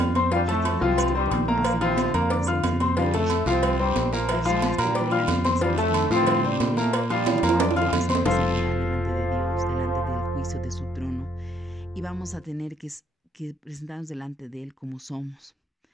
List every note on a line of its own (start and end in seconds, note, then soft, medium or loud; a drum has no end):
0.00 0.76 F2 medium
0.00 0.12 G2 medium
0.00 0.12 G3 loud
0.15 0.29 C4 medium
0.15 0.30 C5 medium
0.15 0.30 C6 medium
0.15 high conga medium
0.15 low agogo medium
0.32 0.41 G2 medium
0.32 0.45 F3 medium
0.32 0.40 G3 loud
0.32 0.46 F4 medium
0.32 0.46 F5 medium
0.32 cowbell loud
0.48 0.80 A2 medium
0.48 0.75 A3 medium
0.48 0.80 A3 loud
0.48 0.75 A4 loud
0.48 0.76 A5 medium
0.48 low agogo medium
0.65 cowbell medium
0.65 high conga medium
0.65 low agogo loud
0.81 1.28 C2 loud
0.81 1.16 C3 medium
0.81 1.09 F3 loud
0.81 1.15 C4 loud
0.81 1.09 F4 loud
0.81 1.09 F5 loud
0.81 high conga soft
0.98 cowbell loud
0.98 high conga soft
0.98 low conga medium
0.98 low agogo loud
1.15 1.46 G2 medium
1.15 1.46 G3 loud
1.15 1.42 C4 medium
1.15 1.42 C5 medium
1.15 1.42 C6 medium
1.15 high conga soft
1.31 2.09 A#1 loud
1.31 cowbell medium
1.31 high conga medium
1.31 low agogo medium
1.48 1.65 A2 medium
1.48 1.65 A3 loud
1.48 1.75 A#3 medium
1.48 1.75 A#4 medium
1.48 1.75 A#5 medium
1.48 high conga medium
1.64 1.73 A#2 medium
1.64 1.72 A#3 loud
1.64 cowbell loud
1.64 low agogo loud
1.81 2.13 C3 medium
1.81 2.08 F3 loud
1.81 2.12 C4 loud
1.81 2.08 F4 loud
1.81 2.09 F5 loud
1.81 high conga soft
1.81 low agogo medium
1.97 cowbell medium
1.97 high conga loud
1.97 low agogo medium
2.14 2.60 F2 loud
2.14 2.52 A#2 medium
2.14 2.28 A#3 medium
2.14 2.51 A#3 medium
2.14 2.28 A#4 medium
2.14 2.28 A#5 medium
2.14 high conga soft
2.14 low agogo loud
2.30 2.44 D4 medium
2.30 2.44 D5 medium
2.30 2.45 D6 medium
2.30 cowbell loud
2.47 2.75 F4 medium
2.47 2.75 F5 medium
2.47 2.75 F6 medium
2.47 high conga soft
2.47 low agogo medium
2.64 3.41 F2 medium
2.64 cowbell medium
2.64 high conga medium
2.64 low timbale medium
2.64 low agogo loud
2.80 2.94 C4 medium
2.80 2.94 C5 medium
2.80 2.94 C6 medium
2.80 high conga medium
2.80 low agogo medium
2.97 3.13 G2 medium
2.97 3.11 F3 medium
2.97 3.13 G3 loud
2.97 3.11 F4 medium
2.97 3.11 F5 medium
2.97 cowbell loud
2.97 high conga soft
2.97 long guiro medium
3.13 3.47 A2 medium
3.13 3.41 A3 medium
3.13 3.47 A3 loud
3.13 3.41 A4 medium
3.13 3.41 A5 medium
3.13 high conga soft
3.13 low agogo medium
3.30 cowbell medium
3.30 high conga medium
3.30 low agogo loud
3.30 short guiro medium
3.46 3.92 C2 loud
3.46 3.80 C3 medium
3.46 3.74 F3 loud
3.46 3.80 C4 loud
3.46 3.74 F4 medium
3.46 3.74 F5 loud
3.46 high conga soft
3.46 short guiro medium
3.63 cowbell loud
3.63 high conga soft
3.63 low conga medium
3.63 low agogo loud
3.79 4.11 G2 medium
3.79 4.11 G3 loud
3.79 4.07 C4 medium
3.79 4.07 C5 medium
3.79 4.07 C6 medium
3.79 high conga soft
3.79 low conga medium
3.96 4.73 A#1 loud
3.96 cowbell medium
3.96 high conga medium
3.96 low timbale medium
3.96 low agogo medium
3.96 short guiro medium
4.13 4.30 F3 loud
4.13 4.40 A#3 medium
4.13 4.30 F4 medium
4.13 4.40 A#4 medium
4.13 4.40 A#5 medium
4.13 short guiro medium
4.29 4.37 E3 loud
4.29 4.38 E4 medium
4.29 cowbell loud
4.29 high conga soft
4.29 low agogo loud
4.29 long guiro medium
4.45 4.73 F3 loud
4.45 4.77 F3 loud
4.45 4.73 F4 loud
4.45 4.77 F4 medium
4.45 4.73 F5 loud
4.45 high conga soft
4.45 low agogo medium
4.62 cowbell medium
4.62 high conga loud
4.62 low agogo medium
4.62 short guiro medium
4.78 5.42 G2 medium
4.78 5.25 A#2 loud
4.78 5.41 G3 loud
4.78 4.92 A#3 medium
4.78 4.92 A#4 medium
4.78 4.92 A#5 medium
4.78 low agogo loud
4.78 short guiro medium
4.95 5.09 D4 medium
4.95 5.09 D5 medium
4.95 5.09 D6 medium
4.95 cowbell loud
4.95 high conga soft
4.95 long guiro medium
5.11 5.39 F4 medium
5.11 5.39 F5 medium
5.11 5.39 F6 medium
5.11 high conga soft
5.11 low agogo medium
5.28 6.05 F2 medium
5.28 cowbell medium
5.28 high conga medium
5.28 low timbale medium
5.28 low agogo loud
5.28 short guiro medium
5.45 5.58 C4 medium
5.45 5.59 C5 medium
5.45 5.59 C6 medium
5.45 high conga medium
5.45 low agogo medium
5.45 short guiro medium
5.61 5.77 G2 medium
5.61 5.75 F3 medium
5.61 5.77 G3 loud
5.61 5.75 F4 medium
5.61 5.75 F5 medium
5.61 cowbell loud
5.61 long guiro medium
5.78 6.09 A2 medium
5.78 6.05 A3 medium
5.78 6.09 A3 loud
5.78 6.05 A4 medium
5.78 6.05 A5 medium
5.78 high conga soft
5.78 low agogo medium
5.94 cowbell medium
5.94 high conga medium
5.94 low agogo loud
5.94 short guiro medium
6.10 6.57 A2 loud
6.10 6.42 C3 medium
6.10 6.38 F3 loud
6.10 6.42 C4 loud
6.10 6.38 F4 loud
6.10 6.38 F5 loud
6.10 short guiro medium
6.27 cowbell loud
6.27 high conga soft
6.27 low conga medium
6.27 low agogo loud
6.27 long guiro medium
6.44 6.75 G2 medium
6.44 6.75 G3 medium
6.44 6.71 C4 medium
6.44 6.71 C5 medium
6.44 6.71 C6 medium
6.44 high conga soft
6.44 low conga medium
6.60 7.37 A#2 loud
6.60 cowbell medium
6.60 high conga medium
6.60 low timbale medium
6.60 low agogo medium
6.60 short guiro medium
6.77 6.94 A2 medium
6.77 6.94 A3 medium
6.77 7.04 A#3 medium
6.77 7.04 A#4 medium
6.77 7.04 A#5 medium
6.77 high conga medium
6.77 short guiro medium
6.93 7.02 A#2 medium
6.93 7.02 A#3 medium
6.93 cowbell loud
6.93 high conga soft
6.93 low agogo loud
6.93 long guiro medium
7.10 7.42 G2 medium
7.10 7.37 F3 loud
7.10 7.41 G3 loud
7.10 7.37 F4 loud
7.10 7.38 F5 loud
7.10 high conga soft
7.10 low agogo medium
7.26 cowbell medium
7.26 high conga loud
7.26 high timbale medium
7.26 low agogo medium
7.26 short guiro medium
7.38 high timbale medium
7.43 7.89 F2 loud
7.43 8.06 F3 medium
7.43 7.57 A#3 medium
7.43 8.06 F4 medium
7.43 7.57 A#4 medium
7.43 7.57 A#5 medium
7.43 low agogo loud
7.43 short guiro medium
7.49 high timbale medium
7.59 7.73 D4 medium
7.59 7.73 D5 medium
7.59 7.73 D6 medium
7.59 cowbell loud
7.59 high conga soft
7.59 low timbale loud
7.59 long guiro medium
7.71 high timbale medium
7.76 8.03 F4 medium
7.76 8.03 F5 medium
7.76 8.04 F6 medium
7.76 high conga soft
7.76 low agogo medium
7.82 low timbale medium
7.93 8.22 F2 loud
7.93 cowbell medium
7.93 high conga medium
7.93 low timbale loud
7.93 low agogo loud
7.93 short guiro medium
8.09 8.23 C4 medium
8.09 8.23 C5 medium
8.09 8.23 C6 medium
8.09 high conga medium
8.09 low agogo medium
8.09 short guiro medium
8.15 low timbale loud
8.26 12.36 F1 loud
8.26 12.36 F3 medium
8.26 11.67 F3 loud
8.26 12.37 C4 medium
8.26 12.37 F4 medium
8.26 12.37 A4 medium
8.26 12.37 C5 medium
8.26 12.37 F5 loud
8.26 low bongo loud
8.26 low conga loud
8.26 low timbale loud
8.26 long guiro loud